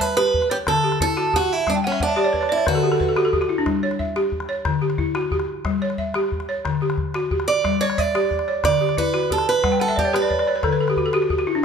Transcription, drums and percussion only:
0.00 calabash thump
0.17 calabash click
0.34 calabash thump
0.42 calabash click
0.51 calabash click
0.67 calabash thump, calabash click
0.92 calabash click
1.00 calabash thump
1.17 calabash click
1.34 calabash thump
1.42 calabash click
1.67 calabash thump, calabash click
1.92 calabash click
2.00 calabash thump
2.17 calabash click
2.34 calabash thump
2.43 calabash click
2.51 calabash click
2.67 calabash thump, calabash click
2.92 calabash click
3.00 calabash thump
3.16 calabash click
3.33 calabash thump
3.42 calabash click
3.66 calabash thump, calabash click
3.91 calabash click
4.00 calabash thump
4.16 calabash click
4.32 calabash thump
4.40 calabash click
4.48 calabash click
4.65 calabash thump, calabash click
4.90 calabash click
4.98 calabash thump
5.15 calabash click
5.31 calabash thump
5.40 calabash click
5.65 calabash thump, calabash click
5.74 calabash click
5.82 calabash click
5.90 calabash click
5.98 calabash thump
6.14 calabash click
6.24 calabash click
6.32 calabash thump
6.40 calabash click
6.65 calabash thump, calabash click
6.90 calabash click
6.98 calabash thump
7.14 calabash click
7.31 calabash thump, calabash click
7.40 calabash click
7.65 calabash thump, calabash click
7.90 calabash click
7.98 calabash thump
8.15 calabash click
8.31 calabash thump
8.39 calabash click
8.48 calabash click
8.64 calabash thump, calabash click
8.89 calabash click
8.97 calabash thump
9.14 calabash click
9.31 calabash thump
9.38 calabash click
9.64 calabash thump, calabash click
9.89 calabash click
9.98 calabash thump
10.14 calabash click
10.30 calabash thump
10.39 calabash click
10.47 calabash click
10.63 calabash thump, calabash click
10.88 calabash click
10.97 calabash thump
11.13 calabash click
11.30 calabash thump
11.38 calabash click

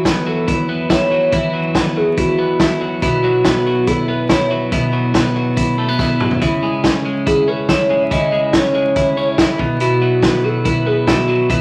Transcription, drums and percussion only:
0.05 kick, snare, closed hi-hat
0.48 kick, closed hi-hat
0.90 kick, snare, closed hi-hat
1.32 kick, closed hi-hat
1.75 kick, snare, closed hi-hat
2.17 kick, closed hi-hat
2.60 kick, snare, closed hi-hat
3.02 kick, closed hi-hat
3.44 kick, snare, closed hi-hat
3.87 kick, closed hi-hat
4.29 kick, snare, closed hi-hat
4.72 kick, closed hi-hat
5.14 kick, snare, closed hi-hat
5.57 kick, closed hi-hat
5.99 kick, snare
6.20 mid tom
6.31 floor tom
6.42 kick, closed hi-hat
6.84 kick, snare, closed hi-hat
7.27 kick, closed hi-hat
7.69 kick, snare, closed hi-hat
8.11 kick, closed hi-hat
8.53 kick, snare, closed hi-hat
8.96 kick, closed hi-hat
9.38 kick, snare, closed hi-hat
9.59 kick
9.80 closed hi-hat
10.23 kick, snare, closed hi-hat
10.65 kick, closed hi-hat
11.07 kick, snare, closed hi-hat
11.50 kick, closed hi-hat

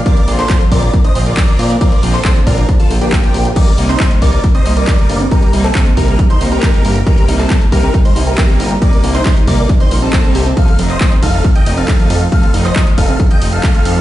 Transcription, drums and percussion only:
0.06 kick, closed hi-hat
0.17 closed hi-hat
0.28 open hi-hat
0.39 clap, closed hi-hat
0.50 kick, clap, closed hi-hat
0.61 closed hi-hat
0.72 kick, open hi-hat
0.83 closed hi-hat
0.93 kick, closed hi-hat
1.04 closed hi-hat
1.15 open hi-hat
1.26 closed hi-hat
1.37 kick, clap, closed hi-hat
1.48 closed hi-hat
1.59 open hi-hat
1.70 closed hi-hat
1.81 kick, closed hi-hat
1.92 closed hi-hat
2.03 open hi-hat
2.14 clap, closed hi-hat
2.25 kick, clap, closed hi-hat
2.36 closed hi-hat
2.47 kick, open hi-hat
2.58 closed hi-hat
2.69 kick, closed hi-hat
2.80 closed hi-hat
2.91 open hi-hat
3.02 closed hi-hat
3.12 kick, clap, closed hi-hat
3.23 closed hi-hat
3.34 open hi-hat
3.45 closed hi-hat
3.56 kick, closed hi-hat, crash
3.67 closed hi-hat
3.78 open hi-hat
3.89 clap, closed hi-hat
4.00 kick, clap, closed hi-hat
4.11 closed hi-hat
4.22 kick, open hi-hat
4.33 closed hi-hat
4.44 kick, closed hi-hat
4.55 closed hi-hat
4.66 open hi-hat
4.77 closed hi-hat
4.88 kick, clap, closed hi-hat
4.99 closed hi-hat
5.09 open hi-hat
5.20 closed hi-hat
5.31 kick, closed hi-hat
5.42 closed hi-hat
5.53 open hi-hat
5.64 clap, closed hi-hat
5.75 kick, clap, closed hi-hat
5.86 closed hi-hat
5.97 kick, open hi-hat
6.08 closed hi-hat
6.19 kick, closed hi-hat
6.30 closed hi-hat
6.41 open hi-hat
6.52 closed hi-hat
6.63 kick, clap, closed hi-hat
6.74 closed hi-hat
6.85 open hi-hat
6.96 closed hi-hat
7.07 kick, closed hi-hat
7.18 closed hi-hat
7.29 open hi-hat
7.39 clap, closed hi-hat
7.50 kick, clap, closed hi-hat
7.61 closed hi-hat
7.72 kick, open hi-hat
7.83 closed hi-hat
7.94 kick, closed hi-hat
8.05 closed hi-hat
8.16 open hi-hat
8.27 closed hi-hat
8.38 kick, clap, closed hi-hat
8.49 closed hi-hat
8.60 open hi-hat
8.71 closed hi-hat
8.82 kick, closed hi-hat
8.93 closed hi-hat
9.04 open hi-hat
9.15 clap, closed hi-hat
9.26 kick, clap, closed hi-hat
9.37 closed hi-hat
9.47 kick, open hi-hat
9.58 closed hi-hat
9.69 kick, closed hi-hat
9.80 closed hi-hat
9.91 open hi-hat
10.02 closed hi-hat
10.13 kick, clap, closed hi-hat
10.24 closed hi-hat
10.35 open hi-hat
10.46 closed hi-hat
10.57 kick, closed hi-hat
10.68 closed hi-hat
10.79 open hi-hat, ride
10.90 clap, closed hi-hat
11.01 kick, clap, closed hi-hat
11.12 closed hi-hat
11.23 kick, open hi-hat, ride
11.34 closed hi-hat
11.45 kick, closed hi-hat
11.55 closed hi-hat
11.66 open hi-hat, ride
11.77 closed hi-hat
11.88 kick, clap, closed hi-hat
11.99 closed hi-hat
12.10 open hi-hat, ride
12.21 closed hi-hat
12.32 kick, closed hi-hat
12.43 closed hi-hat
12.54 open hi-hat, ride
12.65 clap, closed hi-hat
12.76 kick, clap, closed hi-hat
12.87 closed hi-hat
12.98 kick, open hi-hat, ride
13.09 closed hi-hat
13.20 kick, closed hi-hat
13.31 closed hi-hat
13.42 open hi-hat, ride
13.53 closed hi-hat
13.63 kick, clap, closed hi-hat
13.74 closed hi-hat
13.85 open hi-hat, ride
13.96 closed hi-hat

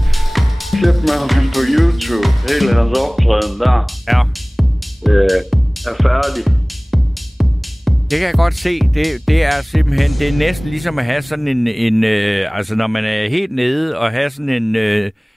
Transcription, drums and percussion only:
0.02 snare, tambourine
0.13 open hi-hat, ride, tambourine
0.26 snare, tambourine
0.36 kick, snare, clap, ride, tambourine
0.49 ride, tambourine
0.60 open hi-hat, ride, tambourine
0.73 snare, tambourine, high conga
0.84 kick, ride, tambourine
0.95 tambourine
1.07 open hi-hat, ride, tambourine
1.20 snare, tambourine
1.30 kick, snare, clap, ride, tambourine
1.43 tambourine
1.54 clap, open hi-hat, ride, tambourine
1.67 tambourine
1.78 kick, ride, tambourine
1.90 tambourine
2.01 open hi-hat, ride, tambourine
2.14 tambourine
2.24 kick, snare, clap, ride, tambourine
2.37 snare, tambourine
2.48 snare, open hi-hat, ride, tambourine
2.60 snare, open hi-hat, ride, tambourine, high conga
2.72 kick
2.95 open hi-hat
3.18 kick
3.42 open hi-hat
3.65 kick
3.89 open hi-hat
4.12 kick
4.35 open hi-hat
4.59 kick
4.82 open hi-hat
5.06 kick
5.29 open hi-hat
5.53 kick
5.76 open hi-hat
6.00 kick
6.23 open hi-hat
6.35 open hi-hat
6.47 kick
6.70 open hi-hat
6.93 kick
7.17 open hi-hat
7.40 kick
7.64 open hi-hat
7.87 kick
8.11 open hi-hat
8.34 kick
8.57 open hi-hat
8.81 kick
9.04 open hi-hat
9.28 kick
9.51 open hi-hat
9.75 kick
9.98 kick, crash

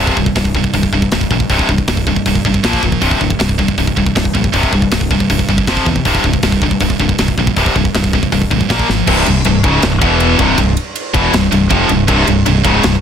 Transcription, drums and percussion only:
0.07 kick
0.17 kick
0.26 kick
0.36 kick, snare, open hi-hat
0.45 kick
0.55 kick
0.64 kick
0.73 kick, open hi-hat
0.83 kick
0.93 kick
1.02 kick
1.11 kick, snare, open hi-hat
1.21 kick
1.31 kick
1.40 kick
1.49 kick, open hi-hat
1.59 kick
1.69 kick
1.78 kick
1.88 kick, snare, open hi-hat
1.97 kick
2.07 kick
2.16 kick
2.26 kick, open hi-hat
2.35 kick
2.45 kick
2.54 kick
2.64 kick, snare, open hi-hat
2.73 kick
2.83 kick
2.92 kick
3.02 kick, open hi-hat
3.11 kick
3.21 kick
3.30 kick
3.40 kick, snare, open hi-hat
3.49 kick
3.59 kick
3.68 kick
3.78 kick, open hi-hat
3.87 kick
3.97 kick
4.06 kick
4.16 kick, snare, open hi-hat
4.25 kick
4.35 kick
4.44 kick
4.53 kick, open hi-hat
4.63 kick
4.73 kick
4.82 kick
4.92 kick, snare, open hi-hat
5.01 kick
5.11 kick
5.20 kick
5.30 kick, open hi-hat
5.39 kick
5.49 kick
5.58 kick
5.67 kick, snare, open hi-hat
5.77 kick
5.86 kick
5.96 kick
6.05 kick, open hi-hat
6.15 kick
6.24 kick
6.33 kick
6.43 kick, snare, open hi-hat
6.52 kick
6.62 kick
6.71 kick
6.80 kick, open hi-hat
6.90 kick
7.00 kick
7.09 kick
7.18 kick, snare, open hi-hat
7.28 kick
7.38 kick
7.47 kick
7.56 kick, open hi-hat
7.66 kick
7.76 kick
7.85 kick
7.95 kick, snare, open hi-hat
8.04 kick
8.13 kick
8.23 kick
8.32 kick, open hi-hat
8.42 kick
8.51 kick
8.61 kick
8.70 kick, snare, open hi-hat
8.79 kick
8.89 snare
9.07 kick, crash
9.26 ride
9.45 ride
9.64 kick, ride
9.82 snare, ride
10.02 kick, ride
10.20 ride
10.39 kick, ride
10.58 kick, ride
10.77 ride
10.96 ride
11.14 kick, ride
11.34 snare, ride
11.52 ride
11.70 kick, ride
11.89 ride
12.08 kick, ride
12.27 ride
12.46 ride
12.65 kick, ride
12.83 snare, ride

